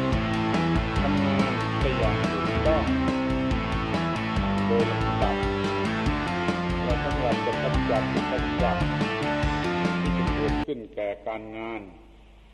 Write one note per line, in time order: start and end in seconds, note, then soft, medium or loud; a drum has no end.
0.00 0.11 C3 medium
0.00 0.12 C4 medium
0.00 0.10 C#5 medium
0.00 0.11 E5 medium
0.00 0.11 A5 loud
0.12 0.52 A1 medium
0.12 0.53 A2 loud
0.12 0.54 A3 loud
0.12 0.30 C#5 medium
0.12 0.30 E5 medium
0.12 0.32 A5 loud
0.12 kick loud
0.12 ride loud
0.31 0.51 C#5 loud
0.31 0.51 E5 loud
0.31 0.52 A5 loud
0.31 ride medium
0.53 0.74 E2 loud
0.53 0.75 E3 medium
0.53 0.75 E4 medium
0.53 0.72 C#5 loud
0.53 0.73 E5 loud
0.53 0.74 B5 loud
0.53 snare loud
0.53 ride medium
0.74 0.95 A1 medium
0.74 0.96 A2 medium
0.74 0.97 A3 medium
0.74 0.94 C#5 medium
0.74 0.94 E5 medium
0.74 0.94 A5 loud
0.74 kick loud
0.74 ride medium
0.95 1.36 G1 medium
0.95 1.39 G2 loud
0.95 1.40 G3 loud
0.95 1.15 C#5 loud
0.95 1.15 E5 loud
0.95 1.15 A5 loud
0.95 kick loud
0.95 ride loud
1.17 1.37 C#5 medium
1.17 1.38 E5 medium
1.17 1.38 A5 medium
1.17 ride medium
1.38 1.78 A1 medium
1.38 1.81 A2 medium
1.38 1.81 A3 loud
1.38 1.57 C#5 medium
1.38 1.58 E5 medium
1.38 1.59 B5 loud
1.38 snare loud
1.38 ride loud
1.59 1.79 C#5 medium
1.59 1.79 E5 medium
1.59 1.79 A5 medium
1.59 ride medium
1.81 2.01 C2 medium
1.81 2.02 C3 loud
1.81 2.03 C4 loud
1.81 2.00 C#5 medium
1.81 2.01 E5 medium
1.81 2.01 A5 loud
1.81 kick loud
1.81 ride loud
2.03 2.22 A1 loud
2.03 2.23 A2 medium
2.03 2.24 A3 loud
2.03 2.22 C#5 loud
2.03 2.22 E5 medium
2.03 2.23 A5 loud
2.03 kick loud
2.03 ride medium
2.24 2.43 E2 loud
2.24 2.44 E3 medium
2.24 2.45 E4 medium
2.24 2.43 C#5 medium
2.24 2.43 E5 loud
2.24 2.44 G5 loud
2.24 snare loud
2.24 ride loud
2.44 2.64 A1 medium
2.44 2.65 A2 medium
2.44 2.66 A3 loud
2.44 2.64 C#5 medium
2.44 2.64 E5 medium
2.44 2.65 A5 medium
2.44 snare medium
2.55 floor tom medium
2.65 2.86 A1 medium
2.65 2.87 A2 loud
2.65 2.87 A3 loud
2.65 2.85 C#5 loud
2.65 2.86 E5 medium
2.65 2.86 A5 loud
2.65 kick loud
2.65 ride loud
2.86 3.46 C2 medium
2.86 3.50 C3 medium
2.86 3.51 C4 medium
2.86 3.06 C#5 loud
2.86 3.07 E5 loud
2.86 3.07 G5 loud
2.86 ride medium
3.08 3.28 C#5 medium
3.08 3.29 E5 medium
3.08 3.29 A5 medium
3.08 snare loud
3.08 ride medium
3.29 3.47 C#5 medium
3.29 3.48 E5 medium
3.29 3.48 A5 loud
3.29 kick medium
3.29 ride medium
3.48 3.90 A1 medium
3.48 3.93 A2 medium
3.48 3.93 A3 loud
3.48 3.69 C#5 medium
3.48 3.69 E5 medium
3.48 3.70 A5 medium
3.48 kick loud
3.48 ride medium
3.70 3.86 C#5 medium
3.70 3.87 E5 medium
3.70 3.89 A5 medium
3.70 kick medium
3.70 ride medium
3.87 4.10 C#5 medium
3.87 4.10 E5 loud
3.87 4.11 A5 loud
3.92 4.12 E2 medium
3.92 4.14 E3 medium
3.92 4.15 E4 loud
3.92 snare loud
3.92 ride medium
4.13 4.34 A1 medium
4.13 4.35 A2 medium
4.13 4.36 A3 loud
4.13 4.33 C#5 medium
4.13 4.34 E5 medium
4.13 4.34 A5 loud
4.13 ride medium
4.36 4.76 G1 medium
4.36 4.78 G2 loud
4.36 4.78 G3 loud
4.36 4.54 C#5 loud
4.36 4.55 E5 loud
4.36 4.55 A5 loud
4.36 kick loud
4.36 ride loud
4.55 4.75 C#5 loud
4.55 4.76 E5 loud
4.55 4.77 A5 loud
4.55 ride medium
4.77 5.17 A1 loud
4.77 5.20 A2 medium
4.77 5.21 A3 medium
4.77 4.97 C#5 medium
4.77 4.98 E5 medium
4.77 4.97 A5 loud
4.77 snare loud
4.77 ride medium
4.99 5.18 C#5 medium
4.99 5.19 E5 medium
4.99 5.19 A5 medium
4.99 kick medium
4.99 ride medium
5.19 5.81 G2 loud
5.19 5.84 G3 medium
5.19 5.85 G4 loud
5.19 5.39 C#5 medium
5.19 5.39 E5 medium
5.19 5.40 A5 medium
5.19 kick loud
5.19 ride loud
5.41 5.61 C#5 medium
5.41 5.61 E5 medium
5.41 5.61 A5 medium
5.41 kick medium
5.41 ride medium
5.64 5.83 C#5 loud
5.64 5.83 E5 loud
5.64 5.84 A5 loud
5.64 snare medium
5.64 ride medium
5.83 6.04 A1 loud
5.83 6.05 A2 medium
5.83 6.05 A3 loud
5.83 6.04 C#5 medium
5.83 6.05 E5 medium
5.83 ride medium
5.88 6.05 G5 medium
6.06 6.25 D2 medium
6.06 6.26 D3 loud
6.06 6.27 D4 loud
6.06 6.25 A4 loud
6.06 6.26 D5 medium
6.06 6.26 A5 loud
6.06 kick loud
6.06 ride loud
6.26 6.86 F2 medium
6.26 6.89 F3 medium
6.26 6.90 F4 loud
6.26 6.46 A4 loud
6.26 6.47 D5 loud
6.26 6.47 A5 loud
6.26 ride medium
6.48 6.68 A4 medium
6.48 6.69 D5 medium
6.48 snare loud
6.48 ride loud
6.52 6.69 A5 medium
6.69 6.89 A4 medium
6.69 6.90 D5 medium
6.69 kick medium
6.69 ride medium
6.74 6.90 A5 medium
6.90 7.29 D2 medium
6.90 7.31 D3 loud
6.90 7.32 D4 loud
6.90 7.10 A4 medium
6.90 7.11 D5 medium
6.90 7.11 A5 medium
6.90 kick loud
6.90 ride loud
7.11 7.32 A4 medium
7.11 kick medium
7.11 ride medium
7.15 7.32 D5 medium
7.15 7.33 A5 medium
7.32 7.52 A2 medium
7.32 7.53 A3 medium
7.32 7.53 A4 loud
7.32 7.52 A4 loud
7.32 7.53 A5 loud
7.32 snare loud
7.32 ride medium
7.36 7.53 D5 medium
7.52 7.73 D2 medium
7.52 7.73 D3 medium
7.52 7.74 D4 loud
7.52 ride medium
7.57 7.74 A4 medium
7.57 7.74 D5 medium
7.57 7.75 A5 loud
7.74 8.14 C2 medium
7.74 8.16 C3 medium
7.74 8.17 C4 loud
7.74 7.94 A4 loud
7.74 7.94 D5 loud
7.74 7.95 A5 loud
7.74 kick loud
7.74 ride loud
7.95 8.16 A4 loud
7.95 8.16 D5 loud
7.95 8.16 A5 loud
7.95 ride medium
8.16 8.56 D2 medium
8.16 8.58 D3 medium
8.16 8.59 D4 loud
8.16 8.37 A4 medium
8.16 8.37 D5 medium
8.16 snare loud
8.16 ride medium
8.21 8.38 A5 medium
8.38 8.57 A4 medium
8.38 8.57 D5 medium
8.38 8.58 A5 medium
8.38 kick medium
8.38 ride medium
8.59 8.79 F2 medium
8.59 8.79 F3 medium
8.59 8.80 F4 loud
8.59 8.78 A4 medium
8.59 8.79 D5 medium
8.59 8.79 A5 medium
8.59 kick loud
8.59 ride loud
8.80 9.00 D2 loud
8.80 9.01 D3 medium
8.80 9.01 D4 loud
8.80 9.00 A4 medium
8.80 9.00 D5 medium
8.80 9.00 A5 medium
8.80 kick medium
8.80 ride medium
9.00 9.20 A2 loud
9.00 9.22 A3 medium
9.00 9.21 A4 loud
9.00 9.22 A4 medium
9.00 9.21 D5 medium
9.00 9.21 E5 loud
9.00 snare loud
9.00 ride medium
9.21 9.41 D2 medium
9.21 9.42 D3 medium
9.21 9.42 D4 loud
9.21 ride medium
9.25 9.42 A4 medium
9.25 9.43 D5 medium
9.25 9.43 A5 loud
9.43 9.63 D2 medium
9.43 9.63 D3 medium
9.43 9.64 D4 loud
9.43 kick loud
9.43 crash loud
9.47 9.64 A4 medium
9.47 9.64 D5 medium
9.47 9.64 A5 loud
9.64 10.23 F2 medium
9.64 10.26 F3 medium
9.64 10.27 F4 medium
9.64 9.84 A4 loud
9.64 9.84 D5 loud
9.64 9.85 A5 loud
9.64 ride medium
9.85 10.05 A4 medium
9.85 10.05 D5 medium
9.85 10.06 A5 medium
9.85 snare loud
9.85 ride medium
10.05 10.24 A4 medium
10.05 10.25 D5 medium
10.05 10.26 A5 medium
10.05 kick medium
10.05 ride medium
10.26 10.64 D2 medium
10.26 10.64 D3 loud
10.26 10.64 D4 loud
10.26 10.45 A4 medium
10.26 10.46 D5 medium
10.26 10.46 A5 loud
10.26 kick loud
10.26 ride loud
10.48 10.64 A4 medium
10.48 10.64 D5 medium
10.48 10.64 A5 medium
10.48 kick medium
10.48 ride medium